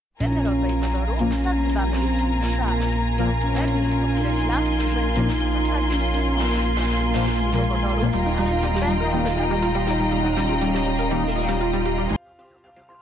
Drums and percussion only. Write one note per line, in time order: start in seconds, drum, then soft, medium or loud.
0.20 closed hi-hat medium
0.32 closed hi-hat soft
0.45 closed hi-hat medium
0.69 closed hi-hat medium
0.82 snare soft
0.95 closed hi-hat medium
1.19 closed hi-hat medium
1.31 snare soft
1.44 closed hi-hat medium
1.70 closed hi-hat medium
1.93 snare medium
1.93 open hi-hat medium
2.19 closed hi-hat medium
2.43 snare soft
2.43 closed hi-hat medium
2.68 closed hi-hat medium
2.80 snare soft
2.92 closed hi-hat medium
3.18 closed hi-hat medium
3.42 closed hi-hat medium
3.55 snare soft
3.68 closed hi-hat medium
3.91 closed hi-hat medium
4.17 closed hi-hat medium
4.29 closed hi-hat soft
4.42 closed hi-hat medium
4.66 closed hi-hat medium
4.79 snare soft
4.91 closed hi-hat medium
5.16 closed hi-hat medium
5.29 snare soft
5.40 closed hi-hat medium
5.65 closed hi-hat medium
5.91 snare soft
5.91 open hi-hat medium
6.14 closed hi-hat medium
6.39 snare medium
6.39 closed hi-hat medium
6.52 snare soft
6.65 closed hi-hat medium
6.77 snare medium
6.77 closed hi-hat medium
6.89 snare soft
7.02 closed hi-hat medium
7.14 snare loud
7.14 closed hi-hat medium
7.26 snare soft
7.39 closed hi-hat medium
7.52 snare soft
7.64 closed hi-hat medium
7.89 closed hi-hat medium
8.13 closed hi-hat medium
8.26 closed hi-hat soft
8.38 closed hi-hat medium
8.63 closed hi-hat medium
8.75 snare soft
8.87 closed hi-hat medium
9.11 closed hi-hat medium
9.25 snare soft
9.38 closed hi-hat medium
9.63 closed hi-hat medium
9.87 snare soft
9.87 open hi-hat medium
10.12 closed hi-hat medium
10.36 snare soft
10.36 closed hi-hat medium
10.61 closed hi-hat medium
10.75 snare soft
10.85 closed hi-hat medium
11.11 closed hi-hat medium
11.36 closed hi-hat medium
11.48 snare soft
11.61 closed hi-hat medium
11.86 closed hi-hat medium
12.10 closed hi-hat medium